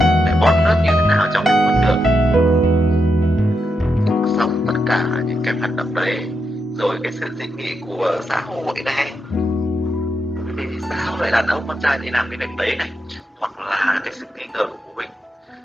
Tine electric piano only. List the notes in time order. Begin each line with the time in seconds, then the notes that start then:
0.00 D#3 G#3 B3
0.05 F#4
1.43 G#3 B3
1.48 D#4 G#4
2.31 G#3 B3
2.36 D#4 F#4
4.07 G#3 B3 D#4 F#4
4.64 B2 A#3 C#4
4.69 D#4 F#4
9.30 E2 G#3 B3
9.35 D#4 F#4